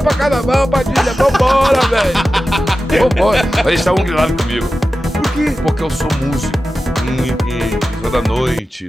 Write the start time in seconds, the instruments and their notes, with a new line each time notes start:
Already playing: ambient pad E3 E4
0.00 analog synth bass E1, acid bass E3, analog synth lead B3, cross-stick, closed hi-hat
0.11 acid bass E3, analog synth lead D#4, kick, clap, closed hi-hat
0.22 acid bass G#3, analog synth lead B3, cross-stick, closed hi-hat
0.32 analog synth bass A1, acid bass E3, analog synth lead B3, open hi-hat
0.43 analog synth bass A1, acid bass E3, analog synth lead B3, closed hi-hat
0.54 acid bass G#3, ambient pad B3, analog synth lead A4, kick, cross-stick, closed hi-hat
0.65 acid bass E3, analog synth lead B3, closed hi-hat
0.75 analog synth bass E1, acid bass E3, analog synth lead B3, cross-stick, clap, open hi-hat
0.86 analog synth bass E1, acid bass G#3, analog synth lead E4, closed hi-hat
0.97 acid bass E3, analog synth lead B3, kick, clap, closed hi-hat
1.07 acid bass E3, analog synth lead B3, cross-stick, closed hi-hat
1.18 analog synth bass E1, acid bass G#3, analog synth lead G#4, open hi-hat
1.29 analog synth bass E1, acid bass E3, analog synth lead B3, cross-stick, open hi-hat
1.40 acid bass E3, analog synth lead G#4, kick, closed hi-hat
1.50 acid bass G#3, analog synth lead B3, closed hi-hat
1.61 analog synth bass E1, acid bass E3, analog synth lead B3, cross-stick, open hi-hat
1.72 analog synth bass E2, acid bass E3, analog synth lead A4, closed hi-hat
1.82 acid bass G#3, analog synth lead B3, kick, cross-stick, clap, closed hi-hat
1.93 acid bass E3, analog synth lead B3, closed hi-hat
2.04 analog synth bass E1, acid bass E3, open hi-hat
2.15 analog synth bass E1, acid bass G#3, analog synth lead B3, cross-stick, closed hi-hat
2.25 acid bass E3, analog synth lead A4, kick, closed hi-hat
2.36 acid bass E3, analog synth lead B3, cross-stick, closed hi-hat
2.47 analog synth bass E1, acid bass G#3, analog synth lead B3, open hi-hat
2.57 analog synth bass E1, acid bass E3, analog synth lead G#4, closed hi-hat
2.68 acid bass E3, analog synth lead B3, kick, cross-stick, clap, closed hi-hat
2.79 acid bass G#3, analog synth lead B3, closed hi-hat
2.90 analog synth bass E1, acid bass E3, analog synth lead B3, cross-stick, open hi-hat
3.00 analog synth bass E1, acid bass E3, analog synth lead F4, closed hi-hat
3.11 acid bass G#3, analog synth lead B3, kick, closed hi-hat
3.22 acid bass E3, analog synth lead D#4, cross-stick, open hi-hat
3.32 analog synth bass E1, acid bass E3, analog synth lead B3, open hi-hat
3.43 analog synth bass E1, acid bass G#3, analog synth lead B3, cross-stick, closed hi-hat
3.54 acid bass D#3, analog synth lead D#4, kick, clap, closed hi-hat
3.65 analog synth lead B3, closed hi-hat
3.75 analog synth bass A1, acid bass F3, analog synth lead B3, cross-stick, open hi-hat
3.86 analog synth bass A1, acid bass D#3, analog synth lead B3, closed hi-hat
3.97 acid bass E3, ambient pad E4, analog synth lead G#4, kick, closed hi-hat
4.07 acid bass E3, analog synth lead B3, closed hi-hat
4.18 analog synth bass E1, acid bass F3, analog synth lead B3, cross-stick, clap, open hi-hat
4.29 analog synth bass E1, acid bass E3, analog synth lead E4, closed hi-hat
4.40 acid bass E3, analog synth lead B3, kick, cross-stick, clap, closed hi-hat
4.50 acid bass G#3, analog synth lead B3, closed hi-hat
4.61 analog synth bass E1, acid bass E3, analog synth lead F4, open hi-hat
4.72 analog synth bass E1, acid bass E3, analog synth lead B3, cross-stick, open hi-hat
4.82 acid bass F3, analog synth lead E4, kick, closed hi-hat
4.93 acid bass E3, analog synth lead B3, cross-stick, closed hi-hat
5.04 analog synth bass E1, acid bass E3, analog synth lead B3, open hi-hat
5.15 analog synth bass E2, acid bass G#3, analog synth lead G#4, closed hi-hat
5.25 acid bass E3, analog synth lead B3, kick, cross-stick, clap, closed hi-hat
5.36 acid bass E3, analog synth lead B3, closed hi-hat
5.47 analog synth bass E1, acid bass F3, cross-stick, open hi-hat
5.57 analog synth bass E1, acid bass E3, analog synth lead B3, closed hi-hat
5.68 acid bass E3, analog synth lead G#4, kick, closed hi-hat
5.79 acid bass G#3, analog synth lead B3, cross-stick, closed hi-hat
5.90 analog synth bass E1, acid bass E3, analog synth lead B3, open hi-hat
6.00 analog synth bass E1, acid bass E3, analog synth lead E4, cross-stick, closed hi-hat
6.11 acid bass F3, analog synth lead B3, kick, clap, closed hi-hat
6.22 acid bass E3, analog synth lead B3, closed hi-hat
6.32 analog synth bass E1, acid bass E3, analog synth lead B3, cross-stick, open hi-hat
6.43 analog synth bass E1, acid bass G#3, analog synth lead D#4, closed hi-hat
6.54 acid bass E3, analog synth lead B3, kick, cross-stick, closed hi-hat
6.65 acid bass E3, analog synth lead D#4, open hi-hat
6.75 analog synth bass E1, acid bass F3, analog synth lead B3, open hi-hat
6.86 analog synth bass E1, acid bass E3, analog synth lead B3, cross-stick, closed hi-hat
6.97 acid bass E3, analog synth lead D#4, kick, clap, closed hi-hat
7.07 acid bass G#3, analog synth lead B3, cross-stick, closed hi-hat
7.18 analog synth bass A1, acid bass E3, analog synth lead B3, open hi-hat
7.29 analog synth bass A1, acid bass E3, analog synth lead B3, closed hi-hat
7.40 acid bass F3, ambient pad A4, analog synth lead B4, kick, cross-stick, closed hi-hat
7.50 acid bass E3, analog synth lead E4, closed hi-hat
7.61 analog synth bass E1, acid bass E3, analog synth lead E4, cross-stick, clap, open hi-hat
7.72 analog synth bass E1, acid bass G#3, analog synth lead G#4, closed hi-hat
7.82 acid bass E3, analog synth lead E4, kick, clap, closed hi-hat
7.93 acid bass E3, analog synth lead E4, cross-stick, closed hi-hat
8.04 analog synth bass E1, acid bass F3, analog synth lead A4, open hi-hat
8.15 analog synth bass E1, acid bass E3, analog synth lead E4, cross-stick, open hi-hat
8.25 acid bass E3, analog synth lead A4, kick, closed hi-hat
8.36 acid bass G#3, analog synth lead E4, closed hi-hat
8.47 analog synth bass E1, acid bass E3, analog synth lead E4, cross-stick, open hi-hat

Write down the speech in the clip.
pra carnaval, Padilha? Vambora, velho. Vambora. Mas eles estavam grilados comigo. Por quê? Porque eu sou músico. E, e, da noite,